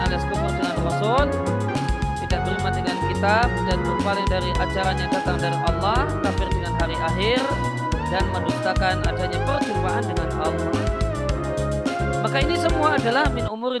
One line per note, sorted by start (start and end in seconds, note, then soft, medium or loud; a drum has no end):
0.05 0.26 C#2 medium
0.05 0.58 F3 medium
0.05 0.58 B3 medium
0.05 0.58 C#4 medium
0.05 0.59 G#4 medium
0.05 0.35 G#5 medium
0.05 kick medium
0.05 closed hi-hat medium
0.20 closed hi-hat soft
0.34 0.54 C#2 medium
0.34 0.76 F5 loud
0.34 closed hi-hat medium
0.48 closed hi-hat soft
0.63 snare medium
0.75 0.86 C#2 medium
0.75 1.07 F3 medium
0.75 1.07 B3 medium
0.75 1.07 C#4 medium
0.75 1.08 G#4 medium
0.75 0.87 D#5 loud
0.75 closed hi-hat soft
0.90 1.10 C#3 medium
0.90 1.21 F5 medium
0.90 closed hi-hat medium
1.04 closed hi-hat soft
1.17 1.38 F2 medium
1.17 1.39 F3 medium
1.17 1.39 B3 medium
1.17 1.39 C#4 medium
1.17 1.39 G#4 medium
1.17 1.49 C#5 medium
1.17 kick medium
1.17 closed hi-hat medium
1.32 closed hi-hat soft
1.45 1.66 G#2 medium
1.45 2.09 F3 medium
1.45 2.09 B3 medium
1.45 2.09 C#4 medium
1.45 2.09 G#4 medium
1.45 1.68 B4 medium
1.45 closed hi-hat medium
1.60 closed hi-hat soft
1.68 1.76 G5 medium
1.75 1.84 C#3 loud
1.75 2.31 G#5 loud
1.75 snare loud
1.89 kick medium
1.89 closed hi-hat soft
2.02 2.12 C#2 medium
2.02 kick medium
2.02 closed hi-hat medium
2.16 2.27 F1 medium
2.16 closed hi-hat medium
2.30 2.50 F#1 medium
2.30 2.83 F3 medium
2.30 2.83 F#3 medium
2.30 2.83 A#3 medium
2.30 2.83 G#4 medium
2.30 2.83 F#5 loud
2.30 kick medium
2.30 closed hi-hat medium
2.45 closed hi-hat soft
2.59 2.79 F#1 medium
2.59 closed hi-hat medium
2.73 closed hi-hat soft
2.87 3.39 A#5 loud
2.87 snare medium
3.01 3.11 F#1 medium
3.01 3.32 F#3 medium
3.01 3.32 A#3 medium
3.01 3.32 F4 medium
3.01 3.33 G#4 medium
3.01 closed hi-hat soft
3.15 3.35 F#2 medium
3.15 closed hi-hat medium
3.29 closed hi-hat soft
3.43 3.63 A#1 loud
3.43 3.64 F#3 medium
3.43 3.64 A#3 medium
3.43 3.64 F4 medium
3.43 3.64 G#4 medium
3.43 3.74 A#5 loud
3.43 kick medium
3.43 closed hi-hat medium
3.57 closed hi-hat soft
3.71 3.91 C#2 medium
3.71 4.34 F#3 medium
3.71 4.34 A#3 medium
3.71 4.34 F4 medium
3.71 4.34 G#4 medium
3.71 4.55 B5 loud
3.71 kick medium
3.71 closed hi-hat medium
3.85 closed hi-hat soft
3.99 4.09 F#2 medium
3.99 snare loud
4.13 closed hi-hat medium
4.27 4.37 F#1 medium
4.27 kick medium
4.27 closed hi-hat medium
4.41 4.55 C2 medium
4.41 closed hi-hat medium
4.54 4.75 C#2 medium
4.54 5.07 G#3 medium
4.54 5.07 C#4 medium
4.54 5.08 E4 medium
4.54 5.08 B4 medium
4.54 4.82 B5 loud
4.54 kick medium
4.54 closed hi-hat medium
4.70 closed hi-hat soft
4.83 5.03 C#2 medium
4.83 5.36 G#5 loud
4.83 closed hi-hat medium
4.97 closed hi-hat soft
5.12 snare medium
5.24 5.35 C#2 medium
5.24 5.56 G#3 medium
5.24 5.57 C#4 medium
5.24 5.57 E4 medium
5.24 5.57 B4 medium
5.24 snare soft
5.24 closed hi-hat soft
5.39 5.59 C#3 medium
5.39 5.67 G#5 medium
5.39 closed hi-hat medium
5.53 closed hi-hat soft
5.67 5.87 F#1 loud
5.67 5.88 G3 medium
5.67 5.88 E4 medium
5.67 5.88 F#4 medium
5.67 5.89 A#4 medium
5.67 5.99 E5 loud
5.67 kick medium
5.67 closed hi-hat medium
5.81 closed hi-hat soft
5.95 6.15 G1 medium
5.95 6.58 G3 medium
5.95 6.58 E4 medium
5.95 6.59 F#4 medium
5.95 6.59 A#4 medium
5.95 6.27 D#5 medium
5.95 kick medium
5.95 closed hi-hat medium
6.09 closed hi-hat soft
6.24 6.34 F#2 medium
6.24 6.83 A#5 loud
6.24 snare medium
6.38 kick medium
6.38 closed hi-hat soft
6.51 6.61 F#1 medium
6.51 kick medium
6.51 closed hi-hat medium
6.65 6.80 A#1 medium
6.65 closed hi-hat medium
6.79 7.00 B1 medium
6.79 7.32 A#2 medium
6.79 7.32 C#4 medium
6.79 7.32 D#4 medium
6.79 7.32 B4 medium
6.79 7.37 B5 loud
6.79 kick medium
6.79 closed hi-hat medium
6.94 closed hi-hat soft
7.08 7.28 B1 medium
7.08 closed hi-hat medium
7.22 closed hi-hat soft
7.36 7.89 B5 loud
7.36 snare medium
7.49 7.60 B1 medium
7.49 7.81 A#2 medium
7.49 7.81 C#4 medium
7.49 7.82 D#4 medium
7.49 7.82 B4 medium
7.49 snare soft
7.49 closed hi-hat soft
7.64 7.84 B2 medium
7.64 closed hi-hat medium
7.77 closed hi-hat soft
7.91 8.12 D#2 medium
7.91 8.13 A#3 medium
7.91 8.13 C#4 medium
7.91 8.13 D#4 medium
7.91 8.13 B4 medium
7.91 8.46 A#5 loud
7.91 kick medium
7.91 closed hi-hat medium
8.06 closed hi-hat soft
8.19 8.40 F#2 medium
8.19 8.83 A#2 medium
8.19 8.83 C#4 medium
8.19 8.83 D#4 medium
8.19 8.83 B4 medium
8.19 kick medium
8.19 closed hi-hat medium
8.34 closed hi-hat soft
8.48 8.58 B2 medium
8.48 9.08 D#5 medium
8.48 snare loud
8.63 closed hi-hat soft
8.76 8.86 B1 medium
8.76 kick medium
8.76 closed hi-hat medium
8.90 9.00 G1 medium
8.90 closed hi-hat medium
9.03 9.24 G#1 medium
9.03 9.56 G#3 medium
9.03 9.57 E4 medium
9.03 9.57 F#4 medium
9.03 9.11 B4 medium
9.03 9.33 F#5 loud
9.03 kick medium
9.03 closed hi-hat medium
9.11 9.60 C5 medium
9.19 closed hi-hat soft
9.33 9.53 G#1 medium
9.33 10.09 G#5 loud
9.33 closed hi-hat medium
9.47 closed hi-hat soft
9.61 snare medium
9.74 9.85 G#1 medium
9.74 10.06 G#3 medium
9.74 10.06 E4 medium
9.74 10.06 F#4 medium
9.74 10.06 C5 medium
9.74 closed hi-hat soft
9.89 10.09 G#2 medium
9.89 closed hi-hat medium
10.02 closed hi-hat soft
10.09 10.41 F#5 loud
10.16 10.37 C2 medium
10.16 10.37 G#3 medium
10.16 10.37 E4 medium
10.16 10.38 F#4 medium
10.16 10.38 C5 loud
10.16 kick medium
10.16 closed hi-hat medium
10.30 closed hi-hat soft
10.44 10.65 E2 medium
10.44 11.08 G#3 medium
10.44 11.08 E4 medium
10.44 11.08 F#4 medium
10.44 11.08 C5 loud
10.44 closed hi-hat medium
10.58 closed hi-hat soft
10.73 10.83 G#2 loud
10.73 11.15 E5 medium
10.73 snare loud
10.87 kick medium
10.87 closed hi-hat medium
11.01 11.11 G#1 medium
11.01 kick medium
11.01 closed hi-hat medium
11.15 11.29 C2 medium
11.15 11.32 D5 medium
11.15 closed hi-hat medium
11.29 11.49 C#2 loud
11.29 11.81 G#3 medium
11.29 11.82 C#4 medium
11.29 11.36 E4 medium
11.29 11.82 C5 medium
11.29 11.86 D#5 loud
11.29 kick loud
11.29 closed hi-hat medium
11.36 11.85 F4 medium
11.44 closed hi-hat soft
11.57 11.77 C#2 loud
11.57 closed hi-hat medium
11.71 closed hi-hat soft
11.86 12.39 F5 medium
11.86 snare medium
11.99 12.09 C#2 medium
11.99 12.31 G#3 medium
11.99 12.31 C#4 medium
11.99 12.31 F4 medium
11.99 12.32 C5 medium
11.99 closed hi-hat soft
12.13 12.42 C#3 medium
12.13 closed hi-hat medium
12.27 closed hi-hat soft
12.41 12.69 G2 medium
12.41 12.62 G#3 medium
12.41 12.62 C#4 medium
12.41 12.63 F4 medium
12.41 12.63 C5 medium
12.41 12.72 F5 loud
12.41 kick medium
12.41 closed hi-hat medium
12.55 closed hi-hat soft
12.69 12.89 G#2 medium
12.69 13.32 G#3 medium
12.69 13.33 C#4 medium
12.69 13.33 F4 medium
12.69 13.33 C5 medium
12.69 13.00 G5 loud
12.69 kick medium
12.69 closed hi-hat medium
12.83 closed hi-hat soft
12.98 13.08 C#3 medium
12.98 13.28 F5 loud
12.98 snare loud
13.11 closed hi-hat soft
13.25 13.35 C#2 medium
13.25 13.48 E5 loud
13.25 kick medium
13.25 closed hi-hat medium
13.39 13.48 G#1 medium
13.39 closed hi-hat medium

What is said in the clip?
alias kufur dengan Rasul, tidak beriman dengan kitab, dan berpaling dari ajaran yang datang dari Allah, kafir dengan hari akhir, dan mendustakan adanya perjumpaan dengan Allah. Maka ini semua adalah min umur